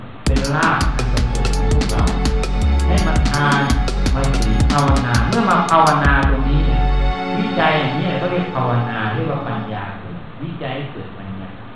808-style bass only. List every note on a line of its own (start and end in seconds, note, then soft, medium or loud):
0.27 0.43 F#1 loud
0.81 2.24 F#1 loud
2.25 2.60 F#1 loud
2.62 2.97 C#2 loud
2.98 3.14 E1 medium
3.16 3.33 F#1 loud
3.70 4.59 F#1 loud
6.05 6.15 F#1 loud
6.23 7.09 F#1 loud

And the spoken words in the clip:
เป็นลาภอันประเสริฐของพวกเราให้มาทานมาศีภาวนา เมื่อมาภาวนาตรงนี้เนี่ยวิจัยอย่างนี้เขาเรียกภาวนาเรียกว่าปัญญาเกิดวิจัยเกิดปัญญา